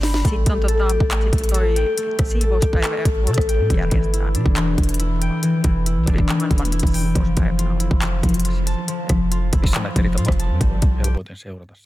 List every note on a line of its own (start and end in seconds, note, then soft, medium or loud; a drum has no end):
0.00 0.23 G1 loud
0.00 0.30 G3 medium
0.00 1.69 F4 medium
0.00 0.89 G4 medium
0.00 1.39 B5 medium
0.00 snare loud
0.00 open hi-hat medium
0.14 snare medium
0.25 0.46 A1 loud
0.25 0.46 A3 medium
0.25 kick loud
0.25 closed hi-hat medium
0.46 0.98 A1 loud
0.46 1.11 A3 medium
0.46 kick medium
0.46 closed hi-hat medium
0.68 1.54 A4 medium
0.68 closed hi-hat medium
0.90 2.62 G4 medium
0.90 closed hi-hat medium
1.00 1.31 A1 loud
1.00 kick medium
1.11 1.32 A3 medium
1.11 clap loud
1.11 closed hi-hat medium
1.33 1.85 A1 loud
1.33 1.97 A3 medium
1.33 kick loud
1.33 closed hi-hat medium
1.38 closed hi-hat medium
1.44 closed hi-hat medium
1.49 closed hi-hat medium
1.54 2.40 A4 medium
1.54 closed hi-hat medium
1.76 3.31 G5 loud
1.76 closed hi-hat medium
1.97 2.19 A3 medium
1.97 closed hi-hat medium
2.19 2.60 A1 loud
2.19 2.83 A3 medium
2.19 kick medium
2.19 cross-stick medium
2.19 closed hi-hat medium
2.41 3.27 A4 medium
2.41 closed hi-hat medium
2.62 2.83 A1 loud
2.62 4.98 G4 medium
2.62 kick loud
2.62 closed hi-hat medium
2.73 kick medium
2.84 3.05 A3 medium
2.84 clap loud
2.84 closed hi-hat medium
3.05 3.28 A1 loud
3.05 6.38 A3 medium
3.05 kick loud
3.05 closed hi-hat medium
3.27 3.37 C3 loud
3.27 5.47 A4 medium
3.27 closed hi-hat medium
3.34 3.61 A1 loud
3.34 kick medium
3.34 cross-stick medium
3.34 closed hi-hat medium
3.41 closed hi-hat soft
3.48 5.04 G5 medium
3.48 closed hi-hat medium
3.59 3.70 A2 loud
3.70 3.91 E1 loud
3.70 3.91 E3 medium
3.70 kick loud
3.70 closed hi-hat medium
3.91 4.36 G1 loud
3.91 4.55 E3 medium
3.91 kick medium
3.91 closed hi-hat medium
4.13 4.99 E4 medium
4.13 closed hi-hat medium
4.35 4.45 B2 loud
4.35 6.07 D4 medium
4.35 closed hi-hat medium
4.46 4.77 E1 loud
4.46 kick medium
4.56 4.77 E3 medium
4.56 clap loud
4.56 closed hi-hat medium
4.78 5.30 E1 loud
4.78 5.42 E3 medium
4.78 kick loud
4.78 closed hi-hat medium
4.83 closed hi-hat medium
4.89 closed hi-hat medium
4.94 closed hi-hat medium
5.00 5.86 E4 medium
5.00 closed hi-hat medium
5.21 6.76 G5 medium
5.21 closed hi-hat medium
5.43 5.63 E3 medium
5.43 closed hi-hat medium
5.64 5.98 E1 loud
5.64 6.28 E3 medium
5.64 kick medium
5.64 closed hi-hat medium
5.86 6.72 E4 medium
5.86 closed hi-hat medium
5.97 6.07 B1 loud
6.07 6.28 E1 loud
6.07 8.87 D4 medium
6.07 kick loud
6.07 closed hi-hat medium
6.18 kick medium
6.29 6.49 E3 medium
6.29 clap loud
6.29 closed hi-hat soft
6.40 closed hi-hat medium
6.51 6.82 E1 loud
6.51 7.20 E3 medium
6.51 kick loud
6.51 closed hi-hat soft
6.58 closed hi-hat medium
6.65 closed hi-hat medium
6.72 7.21 E4 medium
6.72 closed hi-hat medium
6.79 7.14 E1 loud
6.79 kick medium
6.79 closed hi-hat medium
6.87 closed hi-hat medium
6.94 8.49 G5 medium
6.94 open hi-hat medium
7.15 7.36 F1 loud
7.15 7.36 F3 medium
7.15 kick loud
7.15 closed hi-hat medium
7.37 7.89 F1 loud
7.37 8.01 F3 medium
7.37 kick medium
7.37 closed hi-hat medium
7.59 8.45 F4 medium
7.59 closed hi-hat medium
7.80 9.16 E4 medium
7.80 closed hi-hat medium
7.91 8.22 F1 loud
7.91 kick medium
8.02 8.22 F3 medium
8.02 clap loud
8.02 closed hi-hat medium
8.23 8.75 F1 loud
8.23 8.87 F3 medium
8.23 kick medium
8.23 closed hi-hat medium
8.29 closed hi-hat medium
8.34 closed hi-hat medium
8.40 closed hi-hat medium
8.45 9.31 F4 medium
8.45 closed hi-hat medium
8.67 10.11 A5 loud
8.67 closed hi-hat medium
8.88 9.08 F3 medium
8.88 closed hi-hat medium
9.09 9.51 F1 loud
9.09 9.73 F3 medium
9.09 kick medium
9.09 cross-stick medium
9.09 closed hi-hat medium
9.31 10.17 F4 loud
9.31 closed hi-hat medium
9.53 9.74 F1 loud
9.53 11.18 E4 medium
9.53 kick loud
9.53 closed hi-hat medium
9.64 kick medium
9.74 9.95 F3 medium
9.74 clap loud
9.74 closed hi-hat medium
9.96 10.19 F1 loud
9.96 10.66 F3 medium
9.96 kick medium
9.96 closed hi-hat medium
10.18 10.28 A2 loud
10.18 11.18 F4 medium
10.18 closed hi-hat medium
10.25 10.51 F1 loud
10.25 kick medium
10.25 cross-stick medium
10.25 closed hi-hat medium
10.32 closed hi-hat soft
10.39 11.18 A5 medium
10.39 closed hi-hat medium
10.50 10.60 F2 medium
10.61 10.81 G1 loud
10.61 10.81 G3 medium
10.61 kick loud
10.61 closed hi-hat medium
10.82 11.18 B1 loud
10.82 11.18 G3 medium
10.82 kick medium
10.82 closed hi-hat medium
11.04 11.18 G4 medium
11.04 closed hi-hat medium